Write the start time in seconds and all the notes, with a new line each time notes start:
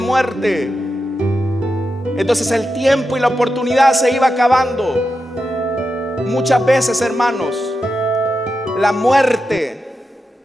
Already playing: F#2 F#3 F#4 D5
0.34 G3 D4
0.78 A3
1.19 G2 E4 G4
1.62 B3 A4
2.05 C4 D4 B4
2.25 D5
2.46 B3 E5
2.88 D3 B4 D5
3.09 C5
3.30 B3 B4
3.70 C4 E5
4.11 B3 D5
4.52 E2 C5
4.95 B3 B4
5.37 C4 A4 E5
5.77 B3 D5
6.17 B2 G4 E5
6.59 B3 F#4
7.01 C4 G4 C5
7.41 B3 D5
7.82 A2 A4 E5
8.25 C5
8.46 G5
8.66 F#4 D5 B5
9.09 C5 A5
9.48 E3 E4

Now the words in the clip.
muerte. Entonces el tiempo y la oportunidad se iba acabando. Muchas veces, hermanos, la muerte,